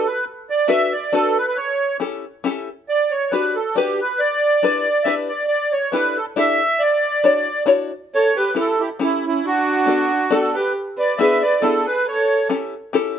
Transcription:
0.07 accordion B4
0.50 accordion D5
0.68 five-string banjo D4 F#4 A4 B4, accordion E5
0.93 accordion D5
1.13 five-string banjo D4 F#4 A4 B4, accordion A4
1.38 accordion B4
1.47 accordion B4
1.57 accordion C#5
2.00 five-string banjo C#4 E4 G4 A4
2.44 five-string banjo C#4 E4 G4 A4
2.89 accordion D5
3.11 accordion C#5
3.31 five-string banjo D4 F#4 G4 B4, accordion B4
3.55 accordion A4
3.75 five-string banjo D4 F#4 G4 B4, accordion G4
4.01 accordion B4
4.20 accordion D5
4.63 five-string banjo D4 E4 G4 B4
5.04 five-string banjo D4 E4 G4 B4, accordion E5
5.29 accordion D5
5.48 accordion D5
5.72 accordion C#5
5.92 five-string banjo D4 E4 G4 A4, accordion B4
6.17 accordion A4
6.36 five-string banjo D4 E4 G4 A4, accordion E5
6.79 accordion D5
7.24 five-string banjo D4 E4 F#4 C#5
7.66 five-string banjo D4 E4 F#4 C#5
8.14 violin A4, accordion C#5
8.37 violin G4, accordion B4
8.55 five-string banjo C#4 E4 G4 A4, violin E4
8.59 accordion A4
8.80 violin E4, accordion G4
8.99 five-string banjo C#4 E4 G4 A4, violin C#4, accordion E4
9.26 violin C#4, accordion E4
9.46 violin D4, accordion F#4
9.86 five-string banjo B3 D4 F#4 A4
10.30 five-string banjo B3 D4 F#4 A4, violin F#4, accordion A4
10.55 violin G4, accordion B4
10.97 violin B4, accordion D5
11.18 five-string banjo B3 D4 E4 G#4, violin B4, accordion E5
11.42 violin B4, accordion D5
11.62 five-string banjo B3 D4 E4 G#4, violin E4, accordion A4
11.87 violin G#4, accordion B4
12.08 violin A4, accordion C#5
12.49 five-string banjo C#4 E4 G4 A4
12.93 five-string banjo C#4 E4 G4 A4

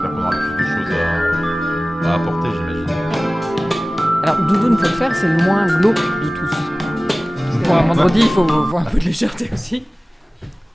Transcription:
Already playing: steel-string acoustic guitar D3 A3 C4 F#4, synth keys A3 D4 F#4 C5, glockenspiel E6
0.03 picked electric bass D2
0.21 steel-string acoustic guitar A3 C4 F#4
0.32 synth keys A3 D4 F#4 C5, glockenspiel G6
0.59 picked electric bass D2, steel-string acoustic guitar D3 C4, glockenspiel A6
0.63 steel-string acoustic guitar A3 F#4
0.86 picked electric bass E2, steel-string acoustic guitar E3, synth keys G#3 D4, glockenspiel G#6
0.90 steel-string acoustic guitar B3 D4 G#4, synth keys E4 B4
1.15 glockenspiel F6
1.32 picked electric bass E2, steel-string acoustic guitar E3 B3 D4 G#4
1.43 glockenspiel D6
1.61 steel-string acoustic guitar B3 D4 G#4
1.72 picked electric bass E2
2.01 picked electric bass E3, steel-string acoustic guitar E3 B3 D4 G#4
2.29 picked electric bass E2
2.46 steel-string acoustic guitar B3 D4 G#4
2.85 picked electric bass G#1, steel-string acoustic guitar E3 B3 D4 G#4
3.10 picked electric bass A1, synth keys A3 E4 G4, kick, closed hi-hat
3.15 steel-string acoustic guitar A2 E3 G3 C4 E4, synth keys C5
3.42 closed hi-hat
3.58 picked electric bass A1, steel-string acoustic guitar A2 E3 G3 C4 E4, kick
3.71 glockenspiel D6, snare, closed hi-hat
3.86 steel-string acoustic guitar G3 C4 E4
3.98 picked electric bass A1, glockenspiel E6, kick, closed hi-hat
4.26 steel-string acoustic guitar A2 E3 G3 C4 E4, picked electric bass A2, kick, closed hi-hat
4.54 picked electric bass A1, kick, closed hi-hat
4.72 steel-string acoustic guitar G3 C4 E4, closed hi-hat
4.82 glockenspiel G6, snare, closed hi-hat
5.08 picked electric bass D2, synth keys A3 D4 F4, glockenspiel A6
5.12 steel-string acoustic guitar D3 A3 C4 F4, synth keys C5, open hi-hat
5.39 picked electric bass D2, steel-string acoustic guitar D3 A3 C4 F4, glockenspiel G6, kick, closed hi-hat
5.68 glockenspiel F6, closed hi-hat
5.83 picked electric bass D2, steel-string acoustic guitar D3 A3 C4 F4, kick
5.96 glockenspiel D6, snare, closed hi-hat
6.11 steel-string acoustic guitar A3 C4 F4
6.23 picked electric bass F2, closed hi-hat
6.51 steel-string acoustic guitar D3 A3 C4 F4, picked electric bass D3, kick, snare, closed hi-hat
6.80 picked electric bass D2, kick, closed hi-hat
6.96 steel-string acoustic guitar A3 C4 F4, closed hi-hat
7.09 snare, closed hi-hat
7.35 picked electric bass C2, steel-string acoustic guitar D3 A3 C4 F4, open hi-hat
7.63 picked electric bass D2, steel-string acoustic guitar D3 A3 C4 F#4, synth keys A3 D4 F#4, kick, closed hi-hat
7.68 synth keys C5
7.93 closed hi-hat
8.07 picked electric bass D2, steel-string acoustic guitar D3 A3 C4 F#4, kick
8.21 glockenspiel C6, snare, closed hi-hat
8.35 steel-string acoustic guitar A3 C4 F#4
8.48 picked electric bass D2, glockenspiel D6, kick, closed hi-hat

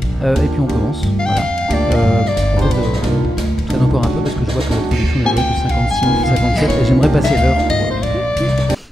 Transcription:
0.02 upright bass A#1, kick, ride
0.34 upright bass D#2, grand piano A#3 D4 F4 G4, kick, hi-hat pedal, ride
0.67 upright bass D2, grand piano A#3 D4 F4 G4, kick, ride
1.02 upright bass G2, kick, ride
1.19 soprano saxophone F5
1.26 soprano saxophone G5
1.36 upright bass F2, soprano saxophone F5, kick, hi-hat pedal, ride
1.58 ride
1.68 upright bass D2, grand piano A#3 D4 F4 G4, kick, ride
1.74 soprano saxophone D5
1.91 kick, ride
1.95 soprano saxophone F5
2.02 upright bass G2
2.25 soprano saxophone D5, snare
2.36 upright bass G1, kick, snare, hi-hat pedal, ride
2.56 grand piano B3 D4 F4 G4, kick, ride
2.61 soprano saxophone C5
2.70 upright bass B1, soprano saxophone B4, kick, ride
2.82 snare
2.93 snare
3.02 upright bass C2, grand piano A#3 D4 D#4 F4, kick, snare, ride
3.24 muted upright bass stroke, kick
3.37 upright bass D2, kick, snare, hi-hat pedal, ride
3.58 kick, ride
3.69 upright bass C2, grand piano A#3 D4 D#4 F4, kick, ride
3.91 kick
4.02 upright bass A#1, grand piano G#3 C#4 D4 F#4, kick, ride
4.25 snare
4.36 upright bass C#2
4.48 snare
4.59 snare
4.69 upright bass E2, grand piano G#3 C#4 D4 F#4, snare, hi-hat pedal
4.91 kick, crash
5.03 upright bass D#2, kick
5.24 grand piano A#3 C4 F4 G4, soprano saxophone G#5
5.36 upright bass D2, soprano saxophone G5, kick, hi-hat pedal, ride
5.57 kick
5.69 upright bass C2, soprano saxophone F5, kick, ride
5.81 upright bass A#1
5.91 upright bass G1, soprano saxophone G#5
6.03 upright bass C#2, grand piano A#3 B3 D#4 F4, kick, ride
6.24 soprano saxophone F5
6.36 upright bass B1, kick, hi-hat pedal, ride
6.57 grand piano A#3 B3 D#4 F4, soprano saxophone D#5, muted upright bass stroke, ride
6.68 upright bass A#1, soprano saxophone C#5, kick, snare, ride
6.91 kick
7.02 upright bass C2, grand piano A#3 D4 D#4 G4, kick, ride
7.24 soprano saxophone F5, snare, ride
7.36 upright bass D2, hi-hat pedal
7.56 grand piano A#3 D4 D#4 F4, snare
7.69 upright bass G1, soprano saxophone D#5, kick, ride
7.91 soprano saxophone C5
8.03 upright bass A#1, soprano saxophone D5, kick, ride
8.36 upright bass C2, kick, hi-hat pedal, ride
8.47 snare
8.57 snare, ride
8.69 upright bass D2, grand piano G#3 C4 D4 G4, kick, snare, hi-hat pedal, ride

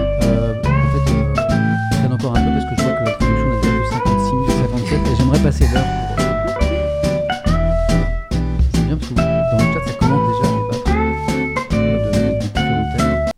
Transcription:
Already playing: upright bass G1, pedal steel guitar D5
0.21 steel-string acoustic guitar C3 G3 B3 E4 G4, kick, snare, hi-hat pedal
0.63 upright bass C#2, steel-string acoustic guitar C#3 E3 A3 C#4 G4, pedal steel guitar C#5, brush sweep, kick, snare
1.06 steel-string acoustic guitar C#3 E3 A3 C#4 G4, kick, snare, hi-hat pedal
1.35 pedal steel guitar E5, snare
1.49 upright bass A2, steel-string acoustic guitar C#3 E3 A3 C#4 G4, pedal steel guitar G5, brush sweep, kick, snare
1.91 steel-string acoustic guitar C#3 E3 A3 C#4 G4, kick, snare, hi-hat pedal
2.19 snare
2.34 upright bass D2, steel-string acoustic guitar D3 A3 C4 F#4 A4, pedal steel guitar F#5, brush sweep, kick, snare
2.77 steel-string acoustic guitar D3 A3 C4 F#4 A4, pedal steel guitar E5, kick, snare, hi-hat pedal
3.05 pedal steel guitar D5, snare
3.20 upright bass A1, steel-string acoustic guitar D3 A3 C4 F#4 A4, pedal steel guitar C5, brush sweep, kick, snare
3.63 steel-string acoustic guitar D3 A3 C4 F#4 A4, pedal steel guitar C5, kick, snare, hi-hat pedal
3.91 pedal steel guitar B4, snare
4.05 upright bass G1, steel-string acoustic guitar G3 B3 E4 G4, brush sweep, kick, snare
4.47 steel-string acoustic guitar G3 B3 E4 G4, kick, snare, hi-hat pedal
4.76 snare
4.90 upright bass D2, steel-string acoustic guitar G3 B3 E4 G4
5.05 snare
5.19 snare
5.33 steel-string acoustic guitar G3 B3 E4 G4, snare, hi-hat pedal
5.61 kick, crash
5.76 upright bass G1, steel-string acoustic guitar D3 F#3 B3 D4 G4, pedal steel guitar F#5, brush sweep, kick, snare
6.17 steel-string acoustic guitar D3 F#3 B3 D4 G4, pedal steel guitar E5, kick, snare, hi-hat pedal
6.47 snare
6.56 pedal steel guitar B4 D5
6.60 upright bass D2, steel-string acoustic guitar D3 F#3 B3 D4 G4, brush sweep, kick, snare
7.03 steel-string acoustic guitar D3 F#3 B3 D4 G4, kick, snare, hi-hat pedal
7.30 pedal steel guitar F#5, snare
7.44 upright bass E1, steel-string acoustic guitar E3 B3 D4 G4, pedal steel guitar E5, brush sweep, kick, snare
7.89 steel-string acoustic guitar E3 B3 D4 G4, kick, snare, hi-hat pedal
8.31 upright bass B1, steel-string acoustic guitar E3 B3 D4 G4, brush sweep, kick, snare
8.59 kick
8.74 steel-string acoustic guitar E3 B3 D4 G4, kick, snare, hi-hat pedal
9.02 snare
9.16 upright bass E1, steel-string acoustic guitar E3 A3 C#4 G4, pedal steel guitar E5, brush sweep, kick, snare
9.59 steel-string acoustic guitar E3 A3 C#4 G4, pedal steel guitar C#5, kick, snare, hi-hat pedal
9.86 snare
10.01 upright bass A1, steel-string acoustic guitar E3 A3 C#4 G4, pedal steel guitar B4, brush sweep, kick, snare
10.43 steel-string acoustic guitar E3 A3 C#4 G4, kick, snare, hi-hat pedal
10.72 snare
10.85 upright bass D2, steel-string acoustic guitar D3 A3 C4 F#4 A4, pedal steel guitar A4, brush sweep, kick, snare
11.28 steel-string acoustic guitar D3 A3 C4 F#4 A4, kick, snare, hi-hat pedal
11.56 pedal steel guitar C5, snare
11.70 upright bass A1, steel-string acoustic guitar D3 A3 C4 F#4 A4, pedal steel guitar D5, brush sweep, kick, snare
12.13 steel-string acoustic guitar D3 A3 C4 F#4 A4, kick, snare, hi-hat pedal
12.40 snare
12.55 upright bass D2, steel-string acoustic guitar D3 A3 C4 F#4 A4, pedal steel guitar F#5, brush sweep, kick, snare
12.98 steel-string acoustic guitar D3 A3 C4 F#4 A4, pedal steel guitar E5, kick, snare, hi-hat pedal
13.27 snare

